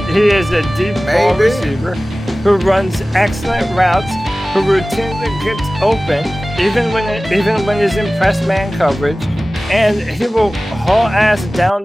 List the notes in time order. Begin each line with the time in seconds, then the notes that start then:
Already playing: D2 A2 D3 D5
0.00 D1
0.14 D2 A2
0.30 D1 D2 A2 D3, kick, open hi-hat
0.63 D1 D2 A2, kick, open hi-hat
0.80 D2 A2
0.96 C2 D2 A2, snare, open hi-hat
1.29 D1 D2 A2, kick, open hi-hat
1.46 D2 A2
1.62 D1 D2 A2 D3, kick, open hi-hat
1.95 D1 D2 A2, open hi-hat
2.12 D2 A2
2.28 D1 D2 A2, snare, open hi-hat
2.60 D1 D2 A2, kick, open hi-hat
2.77 D2 A2
2.93 D1 D2 A2, kick, open hi-hat
2.97 D3
3.12 snare
3.26 D1 D2 A2, kick, open hi-hat
3.43 D2 A2 G5, snare
3.59 C2 D2 A2 F5, snare, open hi-hat
3.78 F#5
3.92 F1 D2 A2 G5, kick, open hi-hat
4.08 D2 A2 A5
4.25 G1 G2 D3 G3 B5, kick, open hi-hat
4.45 A5
4.59 G1 G2 D3 G5, open hi-hat
4.75 G2 D3
4.80 F5
4.92 G1 G2 D3 G5, snare, open hi-hat
5.12 A5
5.25 G1 G2 D3 B5, kick, open hi-hat
5.41 G2 D3 C6
5.58 G1 G2 D3 G3 B5, kick, open hi-hat
5.75 A5
5.91 G1 G2 D3 G5, kick, open hi-hat
6.07 G2 D3 F5
6.24 G#1 G2 D3 G5, snare, open hi-hat
6.44 F5
6.57 A1 A2 E3 A3 A5, kick, crash
6.74 A2 E3 G5
6.91 A1 A2 E3 A5
7.08 C#5
7.24 A1 A2 E3 E5, open hi-hat
7.40 A2 E3 A5
7.56 A1 A2 E3 G5, snare, open hi-hat
7.73 F5
7.88 A1 A2 E3 A3 E5, kick
8.06 A2 E3 D5
8.22 A1 A2 E3 C#5, kick, open hi-hat
8.41 snare
8.55 A1 A2 E3, kick, open hi-hat
8.72 A2 E3
8.88 G1 A2 E3, snare
9.21 C#2 A2 E3, mid tom
9.39 A2 E3, floor tom
9.54 D1 D2 A2, kick, crash
9.69 D1 D2 A2
9.87 D1 D2 A2, open hi-hat
10.21 muted distorted electric guitar stroke, snare, open hi-hat
10.37 D1 D2 A2
10.54 G1 G2 D3, kick, open hi-hat
10.70 D1 D2 A2
10.87 E1 E2 B2, kick, open hi-hat
11.04 D1 D2 A2
11.20 D1 D2 A2, open hi-hat
11.36 D1 D2 A2, snare
11.54 D1 D2 A2, snare, open hi-hat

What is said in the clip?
he is a deep ball receiver who runs excellent routes, who routinely gets open, even when even when he's in press man coverage, and he will haul ass down